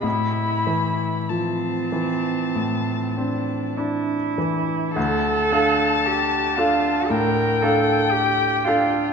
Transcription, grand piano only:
X:1
M:4/4
L:1/8
Q:1/4=54
K:Am
V:1 name="Grand piano"
A,, E, F, E, A,, C D E, | [K:Dm] D,, [DAf]2 [DAf] A,, [DAf]2 [DAf] |]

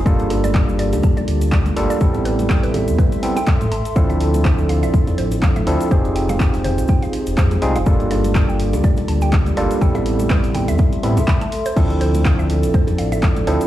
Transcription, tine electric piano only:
X:1
M:4/4
L:1/8
Q:"Swing 16ths" 1/4=123
K:Dm
V:1 name="Tine electric piano"
[G,B,DFA]6- [G,B,DFA] [G,B,DFA] | [G,=B,CEA]4- [G,B,CEA] [G,B,CEA] z2 | [F,CDEA]6- [F,CDEA] [F,CDEA] | [C_EFG_A]6- [CEFGA] [G,CEFA] |
[G,B,DFA]6- [G,B,DFA] [G,B,DFA] | [G,=B,CEA]4- [G,B,CEA] [G,B,CEA] z2 | [F,CDEA]6- [F,CDEA] [F,CDEA] |]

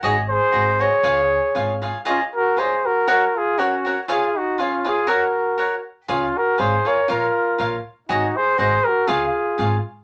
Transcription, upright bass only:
X:1
M:2/4
L:1/8
Q:"Swing" 1/4=120
K:Db
V:1 name="Upright bass" clef=bass
A,,,2 A,,,2 | D,,2 A,,,2 | z4 | z4 |
z4 | z4 | D,, z A,,, z | B,,, z B,,, z |
A,,, z A,,, z | D,, z A,,, z |]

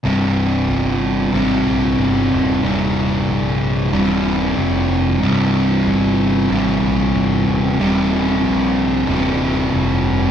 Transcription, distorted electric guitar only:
X:1
M:4/4
L:1/8
Q:1/4=93
K:Cm
V:1 name="Distorted electric guitar" clef=bass
[C,,G,,C,]4 [C,,G,,C,]4 | [C,,G,,C,]4 [C,,G,,C,]4 | [C,,G,,C,]4 [C,,G,,C,]4 | [C,,G,,C,]4 [C,,G,,C,]4 |]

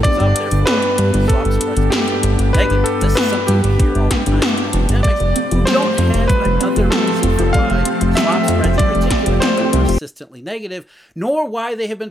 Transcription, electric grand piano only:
X:1
M:4/4
L:1/8
Q:1/4=96
K:Gmix
V:1 name="Electric grand piano"
d2 B2 A2 G2 | B A B G3 z2 | d2 c2 B2 A2 | f2 e2 d2 c2 |]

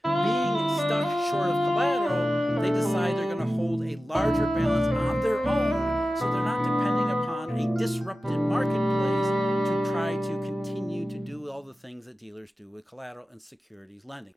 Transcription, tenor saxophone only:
X:1
M:4/4
L:1/8
Q:1/4=117
K:Gmix
V:1 name="Tenor saxophone"
F2 E D F4 | D2 A, G,2 z3 | E2 D C2 D E2 | B,6 z2 |
G,8- | G,8 |]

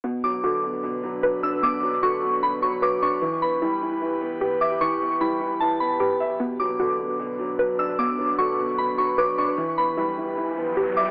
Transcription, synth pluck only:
X:1
M:4/4
L:1/8
Q:1/4=151
K:Bm
V:1 name="Synth pluck"
B,2 F4 B2 | B,2 F4 B2 | E,2 E4 G2 | E,2 E4 G2 |
B,2 F4 B2 | B,2 F4 B2 | E,2 E4 G2 |]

